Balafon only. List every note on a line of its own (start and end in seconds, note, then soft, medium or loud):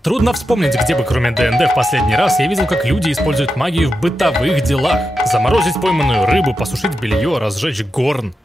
0.64 0.76 C#5 medium
0.75 0.95 D#5 medium
0.75 0.79 F#5 medium
0.92 1.40 C#5 medium
1.37 1.54 D#5 medium
1.52 1.64 F#5 medium
1.66 1.83 F#5 medium
1.82 1.96 G#5 medium
1.97 2.14 G#5 medium
2.12 2.19 F#5 medium
2.28 2.59 F#5 medium
2.58 2.74 D#5 medium
2.73 3.19 C#5 medium
3.17 3.33 D#5 medium
3.33 3.63 C#5 medium
4.20 4.35 C#5 medium
4.34 4.49 D#5 medium
4.48 4.86 C#5 medium
4.85 4.91 F#5 medium
4.89 5.19 D#5 medium
5.17 5.29 F#5 medium
5.30 5.54 F#5 medium
5.54 5.88 G#5 medium
5.54 5.61 A#5 medium
5.86 6.02 A#5 medium
6.01 6.16 G#5 medium
6.14 6.27 F#5 medium
6.28 6.93 F#5 medium
7.12 7.24 C#5 medium